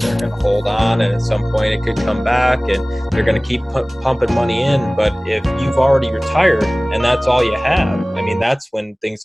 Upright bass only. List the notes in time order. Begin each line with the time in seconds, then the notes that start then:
Already playing: A1
0.79 A#1
1.97 C2
3.12 C#2
4.28 F2
5.45 D#2
6.61 C#2
7.76 F#2